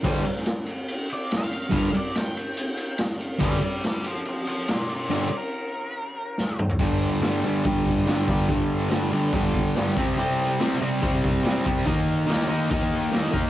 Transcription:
<<
  \new Staff \with { instrumentName = "Lead electric guitar" } { \time 4/4 \key g \minor \tempo 4 = 142 r2 r8 d''8 f''4 | f''8 d''8 g''2 r4 | <d'' g''>8 <d'' g''>8 <d'' g''>8 <c'' f''>8 <c'' f''>8 <c'' f''>8 <bes' d''>8 <bes' d''>8 | <bes' d''>8 bes'2. r8 |
r1 | r1 | r1 | r1 | }
  \new Staff \with { instrumentName = "Distorted electric guitar" } { \clef bass \time 4/4 \key g \minor <g, d g>8 r2. r8 | <g, d g>8 r2. r8 | <g, d g>8 r2. r8 | <g, d g>8 r2. r8 |
<g, d g>4 <g, d g>8 <g, d g>8 <g, d g>4 <g, d g>8 <g, d g>8 | <g, d g>4 <g, d g>8 <g, d g>8 <g, d g>4 <g, d g>8 <c g c'>8 | <c g c'>4 <c g c'>8 <c g c'>8 <c g c'>4 <c g c'>8 <c g c'>8 | <ees bes ees'>4 <ees bes ees'>8 <ees bes ees'>8 <ees bes ees'>4 <ees bes ees'>8 <ees bes ees'>8 | }
  \new DrumStaff \with { instrumentName = "Drums" } \drummode { \time 4/4 <cymc bd>8 cymr16 sn16 <cymr sn>8 cymr8 cymr8 cymr8 <cymr sn>8 cymr8 | <bd cymr>8 cymr8 <cymr sn>8 cymr8 cymr8 cymr8 <cymr sn>8 cymr8 | <bd cymr>8 cymr8 <cymr sn>8 cymr8 cymr8 cymr8 <cymr sn>8 cymr8 | r4 r4 r4 sn8 toml16 tomfh16 |
<cymc bd>8 hho8 <hho sn>8 hho8 <hho bd>8 <hho bd>8 <hho sn>8 <hho bd>8 | <hho bd>8 hho8 <hho sn>8 hho8 <hho bd>8 <hho bd>8 <hho sn>8 <hho bd>8 | hho8 hho8 <hho sn>8 hho8 <hho bd>8 <hho bd>8 <hho sn>8 <hho bd>8 | <hho bd>8 hho8 <hho sn>8 hho8 <hho bd>8 hho8 <hho sn>8 <hho bd>8 | }
>>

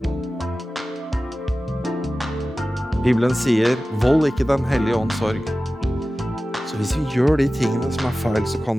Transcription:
<<
  \new Staff \with { instrumentName = "Ambient pad" } { \time 4/4 \key d \minor \tempo 4 = 83 << { <c'' e'' d'''>2.~ <c'' e'' d'''>8 <bes c'''>8~ | <bes c'''>2.~ <bes c'''>8 <a' e'''>8~ | <a' e'''>1 | } \\ { r2. r8 a''8~ | a''2.~ a''8 g''8~ | g''2.~ g''8 a''8 | } >> }
  \new Staff \with { instrumentName = "Clean electric guitar" } { \time 4/4 \key d \minor r8 <c' e' f'>16 r8. <c' e' f'>16 r8. <c' e' f'>16 r8. <bes c' f' a'>8~ | <bes c' f' a'>8 <bes c' f' c''>16 r8. <bes c' f' a'>16 r8. <bes c' f' a'>16 r8. <e' g' a'>8~ | <e' g' a'>8 <e' g' a'>16 r8. <e' g' c''>16 r8. <e' g' a'>16 r8. <e' g' a'>16 r16 | }
  \new Staff \with { instrumentName = "FM electric piano" } { \time 4/4 \key d \minor <f c' d' a' e''>2~ <f c' d' a' e''>8 <f c' d' e' a'>8 r4 | <g bes c' f' a'>2~ <g bes c' f' a'>8 <g bes c' f' a'>8 r4 | <f a c' e' g'>2~ <f a c' e' g'>8 <f a c' e' g'>8 r4 | }
  \new Staff \with { instrumentName = "Fingered electric bass" } { \clef bass \time 4/4 \key d \minor d,16 r16 f,16 r4. c,16 r16 d,8 r16 g,,16 r16 | g,,16 r16 bes,,16 r4. f,,16 r16 g,,8 r16 f,,16 r16 | f,,16 r16 a,,16 r4. c,16 r16 f,,8 r16 f,,16 r16 | }
  \new DrumStaff \with { instrumentName = "Drums" } \drummode { \time 4/4 <hh bd>16 hh16 hh16 hh16 <hc hh>16 hh16 <hh bd>16 hh16 <hh bd>16 hh16 hh16 hh16 <hc hh>16 hh16 hh16 hh16 | <hh bd>16 hh16 hh16 hh16 <hc hh>16 hh16 <hc hh bd>16 hh16 <hh bd>16 hh16 <hh bd>16 hh16 <hc hh>16 hh16 hh16 hh16 | <hh bd>16 hh16 hh16 hh16 <hc hh>16 hh16 <hh bd>16 hh16 <hh bd>16 hh16 hh16 hh16 <hc hh>16 hh16 hh16 hh16 | }
>>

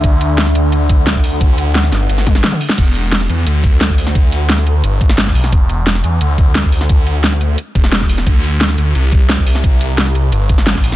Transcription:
<<
  \new Staff \with { instrumentName = "Ambient pad" } { \time 4/4 \key e \minor \tempo 4 = 175 <d' a' fis''>1~ | <d' a' fis''>1 | r1 | r1 |
r1 | r1 | r1 | r1 | }
  \new Staff \with { instrumentName = "Detuned saw bass" } { \clef bass \time 4/4 \key e \minor d,4. d,2~ d,8~ | d,4. g,,8 g,,4 r4 | e,,4. e,8 d,2~ | d,2 g,,4. b,,8 |
e,,4. e,8 d,2~ | d,2 r8 e,,4 e,,8 | d,4. d,8 c,2~ | c,2 g,,4. a,,8 | }
  \new DrumStaff \with { instrumentName = "Drums" } \drummode { \time 4/4 <hh bd>8 hh8 <hh sn>16 sn16 hh8 hh8 <hh bd>8 <hh sn>16 bd16 hho8 | <hh bd>8 hh8 <hh sn>16 sn16 <hh sn>8 hh16 sn16 <hh bd tommh>16 sn16 <hh sn toml>16 toml16 hho16 sn16 | <cymc hh bd>8 hh8 <hh sn>16 sn16 hh8 hh8 <hh bd>8 <hh sn>16 bd16 hho16 sn16 | <hh bd>8 hh8 <hh sn>16 sn16 hh8 hh8 <hh bd>16 sn16 <hh sn>16 <bd sn>16 hho16 sn16 |
<hh bd>8 hh8 <hh sn>16 sn16 hh8 hh8 <hh bd>8 <hh sn>16 bd16 hho16 sn16 | <hh bd>8 hh8 <hh sn>16 sn16 hh8 hh8 <hh bd>16 sn16 <hh sn>16 <bd sn>16 hho16 sn16 | <hh bd>8 hh8 <hh sn>16 sn16 hh8 hh8 <hh bd>8 <hh sn>16 bd16 hho16 sn16 | <hh bd>8 hh8 <hh sn>16 sn16 hh8 hh8 <hh bd>16 sn16 <hh sn>16 <bd sn>16 hho16 sn16 | }
>>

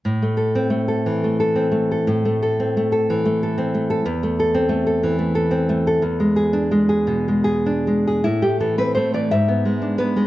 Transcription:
\new Staff \with { instrumentName = "Nylon-string guitar" } { \time 6/8 \key a \minor \tempo 4. = 59 << { r2. | r2. | r2. | r2. |
e'16 g'16 a'16 b'16 c''16 d''16 e''4 b'8 | } \\ { a,16 a16 a'16 c'16 a16 a'16 e16 a16 a'16 c'16 a16 a'16 | a,16 a16 a'16 c'16 a16 a'16 e16 a16 a'16 c'16 a16 a'16 | e,16 a16 a'16 c'16 a16 a'16 e16 a16 a'16 c'16 a16 a'16 | e,16 gis16 gis'16 d'16 gis16 gis'16 b,16 gis16 gis'16 d'16 gis16 gis'16 |
a,16 a16 e16 c'16 a16 e16 gis,16 b16 gis16 d'16 b16 gis16 | } >> }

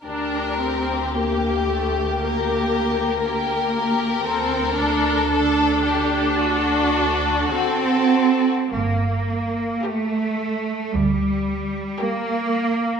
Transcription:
<<
  \new Staff \with { instrumentName = "Violin section" } { \time 4/4 \key g \minor \tempo 4 = 56 g'2 bes'4 g'8 g'8 | a'2 a'4 fis'4 | r4 bes'4 r4 bes'4 | }
  \new Staff \with { instrumentName = "Violin section" } { \time 4/4 \key g \minor bes'4 g'4 g'4 bes'4~ | bes'4 a'8 g'8 fis'4 a'4 | r4 g'4 r4 g'4 | }
  \new Staff \with { instrumentName = "Viola section" } { \time 4/4 \key g \minor d'8 c'8 bes8 a8 bes2 | c'8 d'8 d'2 c'4 | r4 g'4 r4 g'4 | }
  \new Staff \with { instrumentName = "Cello section" } { \time 4/4 \key g \minor d,1 | d,2. c'4 | bes4 a4 g4 bes4 | }
  \new Staff \with { instrumentName = "Double bass section" } { \clef bass \time 4/4 \key g \minor r1 | r1 | g,,4 r4 d,4 r4 | }
>>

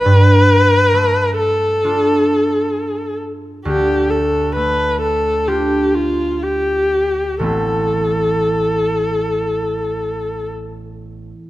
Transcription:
<<
  \new Staff \with { instrumentName = "Viola" } { \time 4/4 \key a \minor \tempo 4 = 64 b'4. a'2 r8 | g'8 a'8 b'8 a'8 g'8 f'8 g'4 | a'2. r4 | }
  \new Staff \with { instrumentName = "Harp" } { \time 4/4 \key a \minor <g, a d'>4 a4 <d' f'>2 | d,4 a4 <d' f'>2 | <a,, a b c' e'>1 | }
>>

